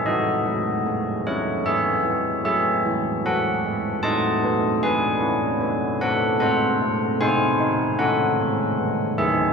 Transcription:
<<
  \new Staff \with { instrumentName = "Church bells" } { \time 4/4 \key e \major \tempo 4 = 76 <fis' dis''>4. <e' cis''>8 <gis' e''>4 <gis' e''>4 | <a' fis''>4 <dis'' a''>4 <b' gis''>4. <a' fis''>8 | <bis' fis''>4 <bis' gis''>4 <a' fis''>4. <gis' e''>8 | }
  \new Staff \with { instrumentName = "Church bells" } { \clef bass \time 4/4 \key e \major e8 fis8 gis8 a8 gis8 e8 fis8 e8 | fis8 gis8 a8 b8 a8 cis'8 b8 a8 | gis8 a8 bis8 dis'8 cis'8 gis8 e8 dis8 | }
>>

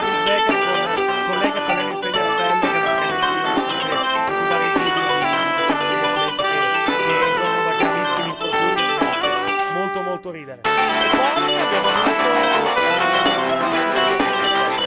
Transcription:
<<
  \new Staff \with { instrumentName = "Clean electric guitar" } { \time 9/8 \key g \major \tempo 4. = 85 g'8 b'16 a'16 g'16 b'16 d''16 b'16 g'16 c''8 b'16 a'16 b'16 g'16 b'16 g'16 b'16 | d''8 c''16 a'16 a'16 g'16 e''16 c''16 b'16 c''8 a'16 g'16 b'16 c''16 d''16 c''16 a'16 | g'8 b'16 a'16 g'16 b'16 d''16 b'16 g'16 c''8 b'16 a'16 b'16 g'16 b'16 g'16 b'16 | d''8 b'16 a'16 a'16 g'16 e''16 c''16 b'16 c''8 a'16 g'16 b'16 c''16 d''16 c''16 a'16 |
g'8 b'16 a'16 g'16 b'16 d''16 b'16 g'16 r2 r16 | r16 g'16 a'16 c''16 a'16 c''16 a'16 d''16 b'8 b'16 c''16 a'16 d''16 b'16 c''16 a'16 d''16~ | d''16 a'16 b'16 c''16 d''16 c''16 e''16 c''16 b'8 e'16 g'16 b'16 c''16 d''16 c''16 a'16 b'16 | }
  \new Staff \with { instrumentName = "Trumpet" } { \time 9/8 \key g \major a'4 g'8. a'16 g'4 d'4 r8 | a'4 g'4 fis'4 c'4. | g'4 fis'4 e'4 d'4 r8 | g'4 b'4 a'4 d'4 r8 |
a'8 g'8 e'8 fis'8 g'4. r4 | a'8 e'4 r8 d'8 d'8 e'4 r8 | b'8 fis'4 r8 e'8 fis'8 g'4 r8 | }
  \new Staff \with { instrumentName = "Overdriven electric guitar" } { \time 9/8 \key g \major r1 r8 | r1 r8 | r1 r8 | r1 r8 |
r1 r8 | <d a c' fis'>8 <a c' fis'>8 <d a c' fis'>4 <d a c' fis'>8 <a c' fis'>8 <d a c' fis'>8 <a c' fis'>8 <d a c' fis'>8 | <c g c' e'>8 <g c' e'>8 <c g c' e'>4 <c g c' e'>8 <g c' e'>8 <c g c' e'>8 <g c' e'>8 <c g c' e'>8 | }
  \new Staff \with { instrumentName = "Clean electric guitar" } { \time 9/8 \key g \major << { <g b>16 d'16 b8 b16 d'16 b16 d'16 b4 d'4 d'8 | e'8 g8 c'8 e'8 g2 e'8 | <d b d'>8 b8 b16 d'16 d'8 b4 d'4 d'8 | <e g d' e'>8 g8 d'8 d'16 e'16 g4 d'4 e'8 |
d'8 b8 b16 d'16 b16 d'8 r2 r16 | r8 g4 g8 c'4 g8 c'4 | <g b e'>4. b8 r4. e'4 | } \\ { g,2~ g,8 d4 d8 g,8 | a,2~ a,8 e4 e8 a,8 | g,2~ g,8 d4 d8 g,8 | e,2~ e,8 e4 e8 e,8 |
g,1~ g,8 | d,4 d4. d4. d,8 | r4 g4. g4. c8 | } >> }
  \new Staff \with { instrumentName = "Picked electric bass" } { \clef bass \time 9/8 \key g \major g,,8 r8 b,,16 g,,4 b,,16 r16 g,,16 r16 g,,16 g,,8 r8 | a,,8 r8 c,16 a,,4 d,16 r16 a,,16 r16 a,,16 a,,8 r8 | g,,8 r8 b,,16 g,,4 b,,16 r16 g,,16 r16 g,,16 f,,8 r8 | e,,8 r8 g,,16 e,,4 a,,16 r16 e,,16 r16 e,,16 fis,,8 r8 |
g,,8 r8 b,,16 g,,4 r2 r16 | d,16 d,8. d,16 r16 d8. a,,8 c,16 r16 d,8. d,16 r16 | c,8. c,8 c8 e,8. c16 r16 b,,8. c,16 r16 c,16 | }
  \new DrumStaff \with { instrumentName = "Drums" } \drummode { \time 9/8 <hh bd>8 <hh bd>8 <hh sn>8 hh8 <hh bd>8 hh8 <hh sn>8 hh8 hh8 | <hh bd>8 hh8 <hh sn>8 hh8 <hh bd>8 hh8 <hh sn>8 hh8 hh8 | <hh bd>8 <hh bd sn>8 <hh sn>8 hh8 <hh bd>8 <hh sn>8 <hh sn>8 hh8 hh8 | <hh bd>8 hh8 <hh sn>8 hh8 <hh bd>8 hh8 <hh sn>8 hh8 hh8 |
<hh bd>8 <hh bd>8 <hh sn>8 <hh sn>8 <hh bd>16 <cymc bd>8. r4. | <cymc bd>8 hh8 <hh sn>8 hh8 hh8 hh8 <hh sn>8 hh8 hh8 | <hh bd>8 <hh bd>8 <hh sn>8 <hh bd>8 <hh bd sn>8 hh8 <hh sn>8 <hh bd sn>8 <hh sn>8 | }
>>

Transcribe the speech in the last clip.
Britt Baker con, con lei che sta allena in sedia a rotelle, che è una presa in giro di tutte- tutti i vari video di, diciamo, degli atleti che, che ritornano da gravissimi infortuni. Mi ha fatto molto, molto ridere. E poi abbiamo avuto, eh, cos'è che abbiamo avuto? Aspetta,